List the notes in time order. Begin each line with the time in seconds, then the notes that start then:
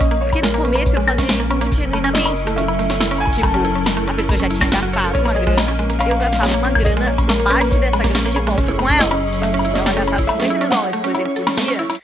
Already playing: A#1 A#3 C#4 A#4
0.00 C#4 D#5, kick, closed hi-hat
0.11 A#3, shaker
0.21 C#5
0.33 kick, closed hi-hat, high woodblock
0.42 G#3 A#4, snare, closed hi-hat
0.47 closed hi-hat
0.50 A#3, closed hi-hat
0.63 C#4 B4, closed hi-hat
0.75 A#3, closed hi-hat, high woodblock
0.85 C#5, kick, closed hi-hat
0.97 G#3
1.08 A#3, closed hi-hat, high woodblock, shaker
1.18 C#4, kick, snare, closed hi-hat
1.29 G#3, snare, closed hi-hat
1.40 A#3
1.50 C#4, closed hi-hat, high woodblock
1.61 A#3, closed hi-hat, shaker
1.72 F#1 F#3 E4 A4, kick, closed hi-hat
1.83 shaker
1.93 A3, high woodblock
2.04 C#4, closed hi-hat
2.13 E4 D#5, snare, closed hi-hat
2.26 C#4, high woodblock
2.36 closed hi-hat
2.47 A3, closed hi-hat
2.56 C#4 E5, closed hi-hat
2.68 E4, high woodblock
2.79 A3, closed hi-hat, shaker
2.90 C#4, snare, closed hi-hat
3.00 E4, snare, closed hi-hat
3.11 C#4, high woodblock
3.17 G#5, closed hi-hat, high woodblock
3.25 kick, high woodblock
3.33 closed hi-hat
3.35 closed hi-hat
3.38 closed hi-hat
3.41 A3 A5, kick, closed hi-hat
3.43 closed hi-hat, high woodblock
3.46 closed hi-hat
3.49 closed hi-hat
3.51 C#4, closed hi-hat, shaker
3.65 E4, closed hi-hat
3.75 C#4
3.86 snare, closed hi-hat, high woodblock
3.97 A3
4.08 C#4, closed hi-hat
4.18 E4
4.29 A3, kick, closed hi-hat, high woodblock
4.40 C#4
4.50 E4, closed hi-hat
4.61 C#4, kick, snare, closed hi-hat, high woodblock
4.68 snare, closed hi-hat
4.72 F#4, closed hi-hat
4.75 closed hi-hat
4.83 F#4
4.93 C#5, closed hi-hat
5.04 A4, closed hi-hat, shaker
5.11 A#1 A#3 C#4 C#5, kick, closed hi-hat, shaker
5.18 B4, shaker
5.24 A#3 C#5, high woodblock, shaker
5.35 G#4 D#5
5.47 G#3, kick
5.58 A#3, snare, closed hi-hat, high woodblock
5.68 C#4
5.79 G#3, closed hi-hat
5.90 A#3, closed hi-hat
5.99 C#4 F5, closed hi-hat, high woodblock
6.11 A#3
6.20 F5, closed hi-hat, shaker
6.33 snare, closed hi-hat
6.42 G#3 C#5, snare, closed hi-hat, high woodblock
6.46 snare
6.49 snare
6.51 A#3, snare
6.65 C#4, closed hi-hat
6.75 A#3, kick, high woodblock
6.81 D#5, kick, closed hi-hat
6.86 G#4, kick, closed hi-hat
6.90 kick
6.97 G#3, shaker
7.06 A#3 C#5
7.18 C#4, kick, closed hi-hat, high woodblock
7.27 G#3 A#4, snare, closed hi-hat
7.40 A#3
7.49 C#4 B4, closed hi-hat
7.61 A#3, closed hi-hat, high woodblock
7.70 C#5, kick, closed hi-hat
7.93 G#3, closed hi-hat, high woodblock
8.04 A#3, kick, snare, closed hi-hat
8.15 C#4, snare, closed hi-hat
8.26 A#3
8.36 G#4, closed hi-hat, high woodblock
8.47 G#3, shaker
8.50 shaker
8.52 shaker
8.55 F#3 C#4 G#4 A4, closed hi-hat, shaker
8.58 F#1 C#4 E4, kick, shaker
8.60 shaker
8.63 shaker
8.66 shaker
8.68 E4, shaker
8.79 A3, high woodblock
8.90 C#4, kick, closed hi-hat
8.99 E4 D#5, snare, closed hi-hat
9.11 C#4, high woodblock
9.33 closed hi-hat
9.42 A3 E5, closed hi-hat
9.54 C#4
9.59 high woodblock
9.65 E4, closed hi-hat, shaker
9.74 C#4 D#5, snare, closed hi-hat
9.84 A4 C#5, snare, closed hi-hat
9.97 A3
10.08 C#4, closed hi-hat, high woodblock
10.18 E4, kick, closed hi-hat
10.27 A3 E5, closed hi-hat, high woodblock
10.40 C#4, snare, shaker
10.42 snare
10.45 snare
10.48 E4, snare, closed hi-hat
10.61 C#4, closed hi-hat
10.70 F#5, snare, closed hi-hat, high woodblock
10.93 A3, closed hi-hat
11.04 C#4, closed hi-hat
11.14 E4 C#5, closed hi-hat, high woodblock
11.25 C#4
11.36 A4, closed hi-hat, shaker
11.40 shaker
11.43 C#4, snare, closed hi-hat, high woodblock, shaker
11.47 shaker
11.50 shaker
11.54 A3, snare, closed hi-hat, shaker
11.68 C#4
11.79 E4
11.90 E4, closed hi-hat, high woodblock
11.95 closed hi-hat